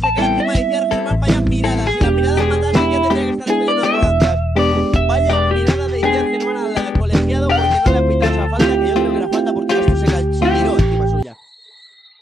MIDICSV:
0, 0, Header, 1, 7, 480
1, 0, Start_track
1, 0, Tempo, 731707
1, 1319, Time_signature, 4, 2, 24, 8
1, 7364, End_track
2, 0, Start_track
2, 0, Title_t, "Clean electric guitar"
2, 0, Program_c, 0, 27
2, 23, Note_on_c, 0, 81, 85
2, 127, Note_off_c, 0, 81, 0
2, 145, Note_on_c, 0, 79, 86
2, 252, Note_off_c, 0, 79, 0
2, 262, Note_on_c, 0, 76, 98
2, 1185, Note_off_c, 0, 76, 0
2, 1226, Note_on_c, 0, 68, 90
2, 1328, Note_off_c, 0, 68, 0
2, 1336, Note_on_c, 0, 67, 88
2, 1560, Note_off_c, 0, 67, 0
2, 1575, Note_on_c, 0, 68, 92
2, 1800, Note_off_c, 0, 68, 0
2, 1810, Note_on_c, 0, 64, 102
2, 2037, Note_off_c, 0, 64, 0
2, 2295, Note_on_c, 0, 68, 91
2, 2406, Note_off_c, 0, 68, 0
2, 2414, Note_on_c, 0, 74, 87
2, 2521, Note_off_c, 0, 74, 0
2, 2528, Note_on_c, 0, 76, 97
2, 2988, Note_off_c, 0, 76, 0
2, 3012, Note_on_c, 0, 74, 77
2, 3237, Note_off_c, 0, 74, 0
2, 3252, Note_on_c, 0, 76, 92
2, 3478, Note_off_c, 0, 76, 0
2, 3497, Note_on_c, 0, 74, 87
2, 3607, Note_off_c, 0, 74, 0
2, 3614, Note_on_c, 0, 67, 79
2, 3953, Note_off_c, 0, 67, 0
2, 3970, Note_on_c, 0, 68, 109
2, 4429, Note_off_c, 0, 68, 0
2, 4930, Note_on_c, 0, 79, 89
2, 5156, Note_off_c, 0, 79, 0
2, 5164, Note_on_c, 0, 72, 89
2, 5394, Note_off_c, 0, 72, 0
2, 5401, Note_on_c, 0, 69, 93
2, 5632, Note_off_c, 0, 69, 0
2, 5641, Note_on_c, 0, 67, 91
2, 6338, Note_off_c, 0, 67, 0
2, 6372, Note_on_c, 0, 67, 98
2, 6831, Note_off_c, 0, 67, 0
2, 6856, Note_on_c, 0, 67, 83
2, 7364, Note_off_c, 0, 67, 0
2, 7364, End_track
3, 0, Start_track
3, 0, Title_t, "Clean electric guitar"
3, 0, Program_c, 1, 27
3, 118, Note_on_c, 1, 69, 72
3, 122, Note_on_c, 1, 64, 62
3, 124, Note_on_c, 1, 60, 59
3, 127, Note_on_c, 1, 55, 53
3, 265, Note_off_c, 1, 69, 0
3, 267, Note_off_c, 1, 64, 0
3, 268, Note_off_c, 1, 60, 0
3, 270, Note_off_c, 1, 55, 0
3, 598, Note_on_c, 1, 69, 66
3, 601, Note_on_c, 1, 64, 69
3, 604, Note_on_c, 1, 60, 60
3, 607, Note_on_c, 1, 55, 58
3, 745, Note_off_c, 1, 69, 0
3, 747, Note_off_c, 1, 64, 0
3, 748, Note_off_c, 1, 60, 0
3, 749, Note_off_c, 1, 55, 0
3, 1075, Note_on_c, 1, 69, 69
3, 1077, Note_on_c, 1, 64, 68
3, 1081, Note_on_c, 1, 60, 61
3, 1084, Note_on_c, 1, 55, 59
3, 1223, Note_off_c, 1, 69, 0
3, 1224, Note_off_c, 1, 64, 0
3, 1226, Note_off_c, 1, 60, 0
3, 1228, Note_off_c, 1, 55, 0
3, 1557, Note_on_c, 1, 67, 67
3, 1561, Note_on_c, 1, 62, 67
3, 1563, Note_on_c, 1, 59, 53
3, 1567, Note_on_c, 1, 56, 52
3, 1704, Note_off_c, 1, 67, 0
3, 1706, Note_off_c, 1, 62, 0
3, 1707, Note_off_c, 1, 59, 0
3, 1709, Note_off_c, 1, 56, 0
3, 2035, Note_on_c, 1, 67, 68
3, 2039, Note_on_c, 1, 62, 60
3, 2042, Note_on_c, 1, 59, 52
3, 2044, Note_on_c, 1, 56, 53
3, 2183, Note_off_c, 1, 67, 0
3, 2185, Note_off_c, 1, 62, 0
3, 2186, Note_off_c, 1, 59, 0
3, 2187, Note_off_c, 1, 56, 0
3, 2514, Note_on_c, 1, 67, 69
3, 2518, Note_on_c, 1, 62, 59
3, 2522, Note_on_c, 1, 59, 62
3, 2523, Note_on_c, 1, 56, 60
3, 2662, Note_off_c, 1, 67, 0
3, 2664, Note_off_c, 1, 62, 0
3, 2666, Note_off_c, 1, 59, 0
3, 2667, Note_off_c, 1, 56, 0
3, 2995, Note_on_c, 1, 67, 72
3, 2997, Note_on_c, 1, 62, 71
3, 3000, Note_on_c, 1, 59, 58
3, 3004, Note_on_c, 1, 56, 60
3, 3142, Note_off_c, 1, 67, 0
3, 3144, Note_off_c, 1, 62, 0
3, 3145, Note_off_c, 1, 59, 0
3, 3147, Note_off_c, 1, 56, 0
3, 3474, Note_on_c, 1, 67, 72
3, 3477, Note_on_c, 1, 62, 66
3, 3479, Note_on_c, 1, 59, 59
3, 3483, Note_on_c, 1, 56, 61
3, 3622, Note_off_c, 1, 67, 0
3, 3624, Note_off_c, 1, 62, 0
3, 3625, Note_off_c, 1, 59, 0
3, 3627, Note_off_c, 1, 56, 0
3, 3955, Note_on_c, 1, 67, 71
3, 3958, Note_on_c, 1, 62, 69
3, 3960, Note_on_c, 1, 59, 59
3, 3964, Note_on_c, 1, 56, 63
3, 4102, Note_off_c, 1, 67, 0
3, 4104, Note_off_c, 1, 62, 0
3, 4105, Note_off_c, 1, 59, 0
3, 4107, Note_off_c, 1, 56, 0
3, 4438, Note_on_c, 1, 67, 68
3, 4442, Note_on_c, 1, 62, 63
3, 4444, Note_on_c, 1, 59, 64
3, 4446, Note_on_c, 1, 56, 63
3, 4584, Note_off_c, 1, 67, 0
3, 4586, Note_off_c, 1, 62, 0
3, 4587, Note_off_c, 1, 59, 0
3, 4588, Note_off_c, 1, 56, 0
3, 4917, Note_on_c, 1, 67, 83
3, 4921, Note_on_c, 1, 62, 71
3, 4924, Note_on_c, 1, 59, 63
3, 4926, Note_on_c, 1, 56, 60
3, 5064, Note_off_c, 1, 67, 0
3, 5065, Note_off_c, 1, 62, 0
3, 5067, Note_off_c, 1, 59, 0
3, 5068, Note_off_c, 1, 56, 0
3, 5394, Note_on_c, 1, 65, 69
3, 5398, Note_on_c, 1, 60, 70
3, 5401, Note_on_c, 1, 57, 57
3, 5403, Note_on_c, 1, 53, 58
3, 5542, Note_off_c, 1, 65, 0
3, 5544, Note_off_c, 1, 60, 0
3, 5545, Note_off_c, 1, 57, 0
3, 5547, Note_off_c, 1, 53, 0
3, 5877, Note_on_c, 1, 65, 71
3, 5881, Note_on_c, 1, 60, 72
3, 5885, Note_on_c, 1, 57, 63
3, 5887, Note_on_c, 1, 53, 60
3, 6024, Note_off_c, 1, 65, 0
3, 6026, Note_off_c, 1, 60, 0
3, 6028, Note_off_c, 1, 57, 0
3, 6029, Note_off_c, 1, 53, 0
3, 6359, Note_on_c, 1, 65, 64
3, 6362, Note_on_c, 1, 60, 69
3, 6365, Note_on_c, 1, 57, 62
3, 6370, Note_on_c, 1, 53, 54
3, 6505, Note_off_c, 1, 65, 0
3, 6506, Note_off_c, 1, 60, 0
3, 6508, Note_off_c, 1, 57, 0
3, 6510, Note_off_c, 1, 53, 0
3, 6836, Note_on_c, 1, 65, 72
3, 6840, Note_on_c, 1, 60, 70
3, 6842, Note_on_c, 1, 57, 67
3, 6846, Note_on_c, 1, 53, 57
3, 6983, Note_off_c, 1, 65, 0
3, 6985, Note_off_c, 1, 60, 0
3, 6986, Note_off_c, 1, 57, 0
3, 6988, Note_off_c, 1, 53, 0
3, 7364, End_track
4, 0, Start_track
4, 0, Title_t, "Reed electric piano"
4, 0, Program_c, 2, 4
4, 112, Note_on_c, 2, 55, 65
4, 117, Note_on_c, 2, 59, 64
4, 120, Note_on_c, 2, 60, 59
4, 124, Note_on_c, 2, 64, 76
4, 637, Note_off_c, 2, 55, 0
4, 640, Note_off_c, 2, 59, 0
4, 641, Note_off_c, 2, 60, 0
4, 643, Note_off_c, 2, 64, 0
4, 831, Note_on_c, 2, 55, 85
4, 836, Note_on_c, 2, 59, 75
4, 840, Note_on_c, 2, 60, 76
4, 842, Note_on_c, 2, 64, 93
4, 1185, Note_off_c, 2, 55, 0
4, 1187, Note_off_c, 2, 59, 0
4, 1189, Note_off_c, 2, 60, 0
4, 1190, Note_off_c, 2, 64, 0
4, 1312, Note_on_c, 2, 56, 70
4, 1317, Note_on_c, 2, 59, 66
4, 1322, Note_on_c, 2, 62, 69
4, 1326, Note_on_c, 2, 67, 80
4, 1665, Note_off_c, 2, 56, 0
4, 1667, Note_off_c, 2, 59, 0
4, 1670, Note_off_c, 2, 62, 0
4, 1672, Note_off_c, 2, 67, 0
4, 1790, Note_on_c, 2, 56, 76
4, 1797, Note_on_c, 2, 59, 76
4, 1798, Note_on_c, 2, 62, 68
4, 1802, Note_on_c, 2, 67, 89
4, 1969, Note_off_c, 2, 56, 0
4, 1973, Note_off_c, 2, 59, 0
4, 1973, Note_off_c, 2, 62, 0
4, 1975, Note_off_c, 2, 67, 0
4, 2034, Note_on_c, 2, 56, 71
4, 2038, Note_on_c, 2, 59, 60
4, 2041, Note_on_c, 2, 62, 67
4, 2046, Note_on_c, 2, 67, 79
4, 2211, Note_off_c, 2, 56, 0
4, 2213, Note_off_c, 2, 59, 0
4, 2215, Note_off_c, 2, 62, 0
4, 2217, Note_off_c, 2, 67, 0
4, 2270, Note_on_c, 2, 56, 67
4, 2275, Note_on_c, 2, 59, 63
4, 2278, Note_on_c, 2, 62, 63
4, 2283, Note_on_c, 2, 64, 77
4, 2795, Note_off_c, 2, 56, 0
4, 2798, Note_off_c, 2, 59, 0
4, 2800, Note_off_c, 2, 62, 0
4, 2802, Note_off_c, 2, 64, 0
4, 2990, Note_on_c, 2, 56, 80
4, 2993, Note_on_c, 2, 59, 77
4, 2997, Note_on_c, 2, 62, 68
4, 3001, Note_on_c, 2, 67, 94
4, 3083, Note_off_c, 2, 56, 0
4, 3084, Note_off_c, 2, 59, 0
4, 3086, Note_off_c, 2, 62, 0
4, 3088, Note_off_c, 2, 67, 0
4, 3115, Note_on_c, 2, 56, 67
4, 3120, Note_on_c, 2, 59, 57
4, 3124, Note_on_c, 2, 62, 55
4, 3129, Note_on_c, 2, 67, 69
4, 3722, Note_off_c, 2, 56, 0
4, 3725, Note_off_c, 2, 59, 0
4, 3727, Note_off_c, 2, 62, 0
4, 3729, Note_off_c, 2, 67, 0
4, 3953, Note_on_c, 2, 56, 69
4, 3954, Note_on_c, 2, 59, 65
4, 3962, Note_on_c, 2, 62, 63
4, 3963, Note_on_c, 2, 79, 76
4, 4477, Note_off_c, 2, 56, 0
4, 4477, Note_off_c, 2, 59, 0
4, 4481, Note_off_c, 2, 62, 0
4, 4482, Note_off_c, 2, 79, 0
4, 4673, Note_on_c, 2, 56, 82
4, 4676, Note_on_c, 2, 59, 80
4, 4681, Note_on_c, 2, 62, 81
4, 4685, Note_on_c, 2, 67, 88
4, 5025, Note_off_c, 2, 56, 0
4, 5027, Note_off_c, 2, 59, 0
4, 5029, Note_off_c, 2, 62, 0
4, 5031, Note_off_c, 2, 67, 0
4, 5154, Note_on_c, 2, 57, 78
4, 5156, Note_on_c, 2, 60, 73
4, 5160, Note_on_c, 2, 64, 68
4, 5163, Note_on_c, 2, 65, 84
4, 5506, Note_off_c, 2, 57, 0
4, 5507, Note_off_c, 2, 60, 0
4, 5509, Note_off_c, 2, 64, 0
4, 5510, Note_off_c, 2, 65, 0
4, 5633, Note_on_c, 2, 57, 84
4, 5637, Note_on_c, 2, 60, 70
4, 5640, Note_on_c, 2, 64, 71
4, 5644, Note_on_c, 2, 65, 83
4, 5810, Note_off_c, 2, 57, 0
4, 5812, Note_off_c, 2, 60, 0
4, 5814, Note_off_c, 2, 64, 0
4, 5816, Note_off_c, 2, 65, 0
4, 5872, Note_on_c, 2, 57, 75
4, 5879, Note_on_c, 2, 60, 71
4, 5881, Note_on_c, 2, 64, 66
4, 5885, Note_on_c, 2, 65, 81
4, 6050, Note_off_c, 2, 57, 0
4, 6053, Note_off_c, 2, 60, 0
4, 6055, Note_off_c, 2, 64, 0
4, 6056, Note_off_c, 2, 65, 0
4, 6111, Note_on_c, 2, 57, 68
4, 6117, Note_on_c, 2, 60, 63
4, 6120, Note_on_c, 2, 64, 61
4, 6125, Note_on_c, 2, 65, 77
4, 6636, Note_off_c, 2, 57, 0
4, 6639, Note_off_c, 2, 60, 0
4, 6641, Note_off_c, 2, 64, 0
4, 6643, Note_off_c, 2, 65, 0
4, 6830, Note_on_c, 2, 57, 87
4, 6835, Note_on_c, 2, 60, 71
4, 6838, Note_on_c, 2, 64, 75
4, 6842, Note_on_c, 2, 65, 86
4, 6923, Note_off_c, 2, 57, 0
4, 6925, Note_off_c, 2, 60, 0
4, 6927, Note_off_c, 2, 64, 0
4, 6929, Note_off_c, 2, 65, 0
4, 6952, Note_on_c, 2, 57, 64
4, 6957, Note_on_c, 2, 60, 55
4, 6962, Note_on_c, 2, 64, 63
4, 6965, Note_on_c, 2, 65, 71
4, 7074, Note_off_c, 2, 57, 0
4, 7076, Note_off_c, 2, 60, 0
4, 7078, Note_off_c, 2, 64, 0
4, 7080, Note_off_c, 2, 65, 0
4, 7364, End_track
5, 0, Start_track
5, 0, Title_t, "Fingered electric bass"
5, 0, Program_c, 3, 33
5, 0, Note_on_c, 3, 33, 103
5, 244, Note_off_c, 3, 33, 0
5, 727, Note_on_c, 3, 33, 88
5, 1249, Note_off_c, 3, 33, 0
5, 1320, Note_on_c, 3, 28, 85
5, 2163, Note_off_c, 3, 28, 0
5, 2642, Note_on_c, 3, 28, 94
5, 3166, Note_off_c, 3, 28, 0
5, 3239, Note_on_c, 3, 28, 98
5, 4082, Note_off_c, 3, 28, 0
5, 4563, Note_on_c, 3, 28, 91
5, 5087, Note_off_c, 3, 28, 0
5, 5158, Note_on_c, 3, 38, 98
5, 6002, Note_off_c, 3, 38, 0
5, 6481, Note_on_c, 3, 38, 90
5, 7006, Note_off_c, 3, 38, 0
5, 7077, Note_on_c, 3, 33, 100
5, 7364, Note_off_c, 3, 33, 0
5, 7364, End_track
6, 0, Start_track
6, 0, Title_t, "Muted fingered electric bass strokes"
6, 603, Note_on_c, 9, 29, 35
6, 669, Note_off_c, 9, 29, 0
6, 4439, Note_on_c, 9, 29, 38
6, 4504, Note_off_c, 9, 29, 0
6, 7364, End_track
7, 0, Start_track
7, 0, Title_t, "Drums"
7, 121, Note_on_c, 9, 42, 52
7, 187, Note_off_c, 9, 42, 0
7, 360, Note_on_c, 9, 36, 75
7, 360, Note_on_c, 9, 42, 71
7, 426, Note_off_c, 9, 36, 0
7, 426, Note_off_c, 9, 42, 0
7, 599, Note_on_c, 9, 42, 65
7, 665, Note_off_c, 9, 42, 0
7, 840, Note_on_c, 9, 42, 81
7, 850, Note_on_c, 9, 38, 101
7, 905, Note_off_c, 9, 42, 0
7, 916, Note_off_c, 9, 38, 0
7, 963, Note_on_c, 9, 36, 78
7, 1029, Note_off_c, 9, 36, 0
7, 1080, Note_on_c, 9, 46, 86
7, 1146, Note_off_c, 9, 46, 0
7, 1213, Note_on_c, 9, 38, 32
7, 1279, Note_off_c, 9, 38, 0
7, 1319, Note_on_c, 9, 36, 113
7, 1319, Note_on_c, 9, 42, 80
7, 1384, Note_off_c, 9, 42, 0
7, 1385, Note_off_c, 9, 36, 0
7, 1558, Note_on_c, 9, 42, 60
7, 1569, Note_on_c, 9, 38, 36
7, 1624, Note_off_c, 9, 42, 0
7, 1634, Note_off_c, 9, 38, 0
7, 1795, Note_on_c, 9, 42, 83
7, 1805, Note_on_c, 9, 38, 99
7, 1860, Note_off_c, 9, 42, 0
7, 1871, Note_off_c, 9, 38, 0
7, 2036, Note_on_c, 9, 42, 66
7, 2102, Note_off_c, 9, 42, 0
7, 2276, Note_on_c, 9, 42, 76
7, 2342, Note_off_c, 9, 42, 0
7, 2518, Note_on_c, 9, 42, 70
7, 2584, Note_off_c, 9, 42, 0
7, 2641, Note_on_c, 9, 36, 75
7, 2707, Note_off_c, 9, 36, 0
7, 2755, Note_on_c, 9, 42, 82
7, 2766, Note_on_c, 9, 38, 100
7, 2821, Note_off_c, 9, 42, 0
7, 2831, Note_off_c, 9, 38, 0
7, 2997, Note_on_c, 9, 46, 86
7, 3063, Note_off_c, 9, 46, 0
7, 3237, Note_on_c, 9, 42, 79
7, 3238, Note_on_c, 9, 36, 111
7, 3303, Note_off_c, 9, 36, 0
7, 3303, Note_off_c, 9, 42, 0
7, 3480, Note_on_c, 9, 42, 62
7, 3545, Note_off_c, 9, 42, 0
7, 3717, Note_on_c, 9, 42, 82
7, 3728, Note_on_c, 9, 38, 102
7, 3783, Note_off_c, 9, 42, 0
7, 3794, Note_off_c, 9, 38, 0
7, 3851, Note_on_c, 9, 38, 35
7, 3917, Note_off_c, 9, 38, 0
7, 3958, Note_on_c, 9, 42, 57
7, 4024, Note_off_c, 9, 42, 0
7, 4199, Note_on_c, 9, 42, 72
7, 4265, Note_off_c, 9, 42, 0
7, 4438, Note_on_c, 9, 42, 64
7, 4504, Note_off_c, 9, 42, 0
7, 4561, Note_on_c, 9, 36, 72
7, 4627, Note_off_c, 9, 36, 0
7, 4679, Note_on_c, 9, 42, 80
7, 4689, Note_on_c, 9, 38, 107
7, 4744, Note_off_c, 9, 42, 0
7, 4755, Note_off_c, 9, 38, 0
7, 4918, Note_on_c, 9, 46, 85
7, 4983, Note_off_c, 9, 46, 0
7, 5051, Note_on_c, 9, 38, 33
7, 5117, Note_off_c, 9, 38, 0
7, 5155, Note_on_c, 9, 42, 80
7, 5157, Note_on_c, 9, 36, 105
7, 5220, Note_off_c, 9, 42, 0
7, 5222, Note_off_c, 9, 36, 0
7, 5399, Note_on_c, 9, 42, 68
7, 5409, Note_on_c, 9, 38, 39
7, 5464, Note_off_c, 9, 42, 0
7, 5475, Note_off_c, 9, 38, 0
7, 5638, Note_on_c, 9, 42, 83
7, 5648, Note_on_c, 9, 38, 95
7, 5703, Note_off_c, 9, 42, 0
7, 5714, Note_off_c, 9, 38, 0
7, 5876, Note_on_c, 9, 42, 62
7, 5942, Note_off_c, 9, 42, 0
7, 6118, Note_on_c, 9, 42, 84
7, 6183, Note_off_c, 9, 42, 0
7, 6359, Note_on_c, 9, 42, 77
7, 6425, Note_off_c, 9, 42, 0
7, 6481, Note_on_c, 9, 36, 83
7, 6547, Note_off_c, 9, 36, 0
7, 6599, Note_on_c, 9, 42, 87
7, 6610, Note_on_c, 9, 38, 101
7, 6665, Note_off_c, 9, 42, 0
7, 6675, Note_off_c, 9, 38, 0
7, 6840, Note_on_c, 9, 46, 83
7, 6905, Note_off_c, 9, 46, 0
7, 7077, Note_on_c, 9, 36, 111
7, 7078, Note_on_c, 9, 42, 82
7, 7078, Note_on_c, 9, 49, 80
7, 7143, Note_off_c, 9, 36, 0
7, 7144, Note_off_c, 9, 42, 0
7, 7144, Note_off_c, 9, 49, 0
7, 7364, End_track
0, 0, End_of_file